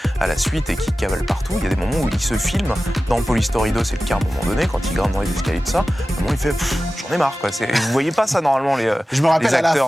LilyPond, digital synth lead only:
\new Staff \with { instrumentName = "Digital synth lead" } { \time 4/4 \key c \phrygian \tempo 4 = 144 c''16 f'16 aes'16 f'16 f'16 c''16 f'16 bes'16 f'16 f'16 c''16 f'16 f'16 f'16 des''16 f'16 | e''16 f'16 f'16 e''16 f'16 f'16 f''16 f'16 f'16 f''16 f'16 f'16 f'16 c''16 f'16 f'16 | c''16 f'16 aes'16 f'16 f'16 c''16 f'16 bes'16 f'16 f'16 c''16 f'16 f'16 f'16 des''16 f'16 | e''16 f'16 f'16 e''16 f'16 f'16 c''16 f'16 f'16 c''16 f'16 f'16 f'16 aes'16 f'16 f'16 |
f'8 r2. r8 | }